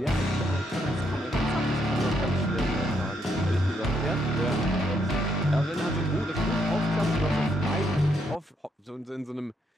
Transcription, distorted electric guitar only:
0.07 B1 F#2 B2
0.38 B1 F#2
0.54 muted distorted electric guitar stroke
0.86 B1 F#2
1.33 D2 A2 D3
2.11 B1 F#2
2.26 F#2 C#3
2.43 B1 F#2
2.58 B1 F#2 B2
2.90 B1 F#2
3.06 muted distorted electric guitar stroke
3.37 B1 F#2
3.83 D2 A2 D3
4.62 B1 F#2
4.78 F#2 C#3
4.94 B1 F#2
5.09 G2 D3 G3
5.41 G2 D3
5.57 muted distorted electric guitar stroke
5.88 G2 D3
6.35 A2 E3 A3
7.14 G2 D3
7.29 D3 A3
7.47 G2 D3
7.62 G2 D3 G3
7.94 G2 D3
8.10 muted distorted electric guitar stroke

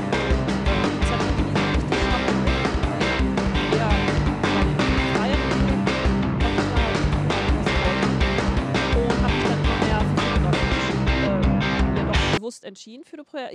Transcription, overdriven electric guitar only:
Already playing: C3 G3
0.13 C3 G3 C4
0.31 C3 G3
0.48 C3 G3
0.66 G2 D3 G3
0.85 G2 D3
1.01 G2 D3 G3
1.21 G2 D3
1.39 G2 D3
1.56 G2 D3 G3
1.74 G2 D3
1.92 C3 G3 C4
2.10 C3 G3 C4
2.29 C3 G3
2.47 C3 G3 C4
2.65 C3 G3
2.83 C3 G3
3.01 C3 G3 C4
3.20 C3 G3
3.37 C3 G3
3.55 G2 D3 G3
3.73 G2 D3
3.90 G2 D3 G3
4.08 G2 D3
4.27 G2 D3
4.44 G2 D3 G3
4.62 G2 D3
4.79 C3 G3 C4
4.97 C3 G3 C4
5.14 C3 G3
5.32 C3 G3 C4
5.50 C3 G3
5.68 C3 G3
5.86 C3 G3 C4
6.04 C3 G3
6.23 C3 G3
6.40 G2 D3 G3
6.58 G2 D3
6.76 G2 D3 G3
6.95 G2 D3
7.13 G2 D3
7.30 G2 D3 G3
7.48 G2 D3
7.66 C3 G3 C4
7.84 C3 G3 C4
8.03 C3 G3
8.21 C3 G3 C4
8.39 C3 G3
8.58 C3 G3
8.75 C3 G3 C4
8.93 C3 G3
9.10 C3 G3
9.28 G2 D3 G3
9.46 G2 D3
9.64 G2 D3 G3
9.82 G2 D3
10.00 G2 D3
10.18 G2 D3 G3
10.36 G2 D3
10.53 C3 G3 C4
10.71 C3 G3 C4
10.89 C3 G3
11.07 C3 G3 C4
11.25 C3 G3
11.43 C3 G3
11.61 C3 G3 C4
11.78 C3 G3
11.96 C3 G3
12.13 G2 D3 G3

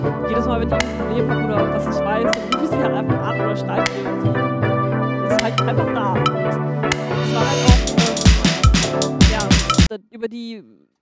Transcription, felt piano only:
0.02 D3 A3 F#4 B4
1.17 D3 A3 F#4 B4
1.55 D3 C4 F#4 E5
2.70 D3 C4 F#4 E5
3.07 C3 E4 B4
3.12 D5
4.23 C3 B3 E4 D5
4.61 C3 A3 E4 G4 B4 D5
5.76 C3 A3 E4 G4 B4 D5
6.13 D3 A3 F#4 B4
7.10 D3 A3 F#4 B4
7.39 D3 A3 F#4 E5
7.48 D3 A3 F#4 D5
7.66 D3 C4 F#4
7.70 E5
8.82 D3 C4 F#4 E5
9.19 C3 E4 B4 D5

